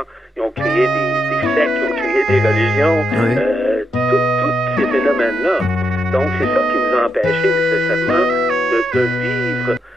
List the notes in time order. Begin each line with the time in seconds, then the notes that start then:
0.57 C#3
0.62 D#5
1.42 B3 C#4 E4 C#5
1.66 B4
1.88 G#4
2.28 G#2
3.11 B3 C#4 E4
3.93 B2 D#5
4.76 A3 B3 D#4 C#5
4.84 D#5
4.91 C#5
5.19 B4
5.60 F#2 F#4
5.69 F#4
5.76 F#4
5.83 F#4
5.91 F#4
5.97 F#4
6.05 F#4
6.11 F#4
6.19 F#4
6.26 F#4
6.42 A3 B3 D#4 D#5
7.23 E3 B4
8.07 B3 E4 F#4 D#5
8.30 E5
8.50 C#5
8.85 C#5
8.92 B2 B4